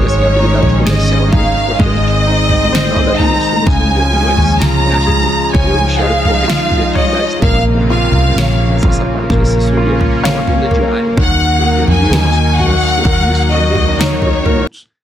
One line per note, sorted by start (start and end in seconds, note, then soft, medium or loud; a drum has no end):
0.00 0.59 G#1 loud
0.00 3.63 D#3 medium
0.00 1.76 G#3 medium
0.00 7.38 G#3 medium
0.00 1.78 C#4 medium
0.00 0.81 C#5 medium
0.39 1.32 D#4 medium
0.63 0.84 A#1 medium
0.63 floor tom medium
0.86 1.76 G#1 medium
0.86 1.77 G#4 medium
0.86 1.30 D#5 medium
0.86 snare loud
1.33 1.79 D#4 soft
1.33 1.80 F5 medium
1.33 kick medium
1.33 floor tom medium
1.79 3.63 G#1 medium
1.79 3.63 G#3 medium
1.79 3.66 C4 medium
1.79 3.21 D#5 medium
1.79 kick medium
1.79 floor tom medium
2.26 3.18 D#4 medium
2.49 floor tom medium
2.73 3.64 C5 medium
2.73 snare loud
2.96 floor tom medium
3.19 3.65 D#4 medium
3.19 3.67 A#5 medium
3.19 floor tom medium
3.67 4.34 C#2 loud
3.67 7.38 C#3 medium
3.67 7.39 F3 medium
3.67 5.53 C#4 medium
3.67 4.58 G#5 loud
3.67 kick loud
3.67 floor tom loud
4.13 5.97 G#3 medium
4.37 4.60 D#2 medium
4.37 floor tom medium
4.60 5.51 C#2 medium
4.60 6.44 F4 soft
4.60 5.55 A#5 loud
4.60 snare loud
5.06 6.01 G#4 medium
5.06 floor tom medium
5.53 7.38 C#2 medium
5.53 7.40 D#4 medium
5.53 6.94 C#5 medium
5.53 5.98 G#5 loud
5.53 kick medium
5.53 floor tom medium
6.01 7.39 G#4 medium
6.01 6.95 F5 medium
6.25 floor tom medium
6.48 7.39 F4 medium
6.48 snare loud
6.71 floor tom medium
6.95 7.41 C#5 medium
6.95 7.39 D#5 medium
6.95 floor tom medium
7.42 8.09 A#1 loud
7.42 9.28 C3 medium
7.42 11.14 C#3 medium
7.42 14.67 A#3 medium
7.42 9.30 A#3 medium
7.42 7.63 F5 medium
7.42 kick loud
7.42 floor tom loud
7.90 8.83 F4 medium
7.90 8.80 F5 medium
8.12 8.34 C2 medium
8.12 floor tom medium
8.36 9.26 A#1 medium
8.36 10.21 C#5 medium
8.36 snare loud
8.83 9.76 F4 medium
8.83 kick medium
8.83 floor tom medium
9.30 11.14 A#1 medium
9.30 10.69 A#3 medium
9.30 11.16 C#4 medium
9.30 kick medium
9.30 floor tom medium
9.77 11.14 F4 medium
10.01 floor tom medium
10.23 11.15 C#5 medium
10.23 11.13 F5 medium
10.23 snare loud
10.47 floor tom medium
10.71 11.16 A#3 medium
10.71 floor tom medium
11.17 11.84 D#2 loud
11.17 14.67 D#3 medium
11.17 14.67 F#3 medium
11.17 11.85 F#5 loud
11.17 kick loud
11.17 floor tom loud
11.64 13.48 A#3 medium
11.88 12.09 F2 medium
11.88 12.56 G#5 loud
11.88 floor tom medium
12.10 13.00 D#2 medium
12.10 13.95 D#4 medium
12.10 snare loud
12.59 13.50 F#4 medium
12.59 13.52 F#5 loud
12.59 floor tom medium
13.05 14.67 D#2 loud
13.05 14.44 A#4 medium
13.05 kick medium
13.05 floor tom medium
13.52 14.67 F#4 soft
13.52 13.99 D#5 medium
13.75 floor tom medium
13.99 14.67 D#4 medium
13.99 14.67 C#5 medium
13.99 snare loud
14.22 floor tom medium
14.46 14.67 A#4 medium
14.46 floor tom medium